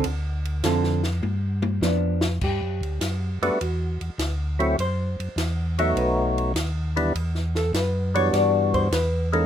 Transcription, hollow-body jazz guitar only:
X:1
M:4/4
L:1/8
Q:"Swing" 1/4=102
K:Gmix
V:1 name="Hollow-body jazz guitar"
z2 [D,CFA] z3 [F,B,D] z | [K:G] G3 B F z3 | c3 e B z3 | z A B ^c d =c B A |]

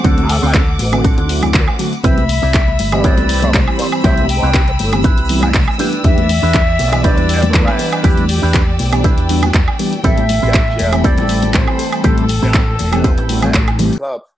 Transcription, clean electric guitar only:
X:1
M:4/4
L:1/16
Q:"Swing 16ths" 1/4=120
K:Ador
V:1 name="Clean electric guitar"
[CDFA]2 z [CDFc] z4 [CDFA]3 z4 z | [CEGB]2 z [CEGd] z4 [CEGB]3 z4 z | [CEGc]2 z [CEGB] z4 [CEGB]3 z3 [DEGB]2- | [DEGB]2 z [DEGB] z4 [DEGB]3 z4 z |
[DEGB]2 z [DEGB] z4 [DEGB]3 z4 z | [CEGA]2 z [CEGc] z4 [CEGA]3 z4 z | [CEGc]2 z [CEGA] z4 [CEGB]3 z4 z |]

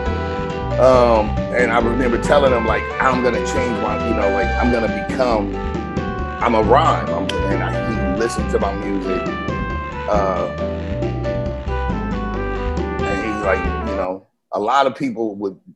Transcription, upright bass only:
X:1
M:4/4
L:1/16
Q:1/4=137
K:G
V:1 name="Upright bass" clef=bass
E,,3 E,,2 B,,,3 C,,3 C,, A,,,4 | G,,,3 G,,,2 ^C,,3 D,,3 D,, =C,,4 | E,,3 E,,2 ^C,,3 =C,,3 C,, A,,,4 | G,,,3 D,,4 A,,, D,,2 D,,2 B,,,4 |
E,,3 B,,,4 B,,, C,,2 C,,2 C,,4 | G,,,3 D,,4 A,,, D,,2 D,,2 D,,4 | E,,3 B,,,4 B,,, C,,2 C,,2 _A,,,4 | G,,,3 D,,4 D,, D,,2 D,,2 D,,4 |]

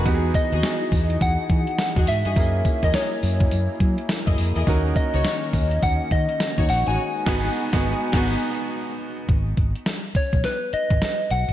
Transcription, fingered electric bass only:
X:1
M:4/4
L:1/16
Q:"Swing 16ths" 1/4=104
K:G#m
V:1 name="Fingered electric bass" clef=bass
E,,2 z D,, z2 E,,2 E,, z E, z2 E,, G,, =G,, | F,,2 z E,, z2 F,,2 F,, z F, z2 F,, ^E,, =E,, | D,,2 z C,, z2 D,,2 D,, z D, z2 D,, A,,, =A,,, | z2 G,,,2 z G,,,2 z G,,,2 z6 |
G,,,2 G,,, z4 B,,, z3 G,,, z2 B,,, =A,,, |]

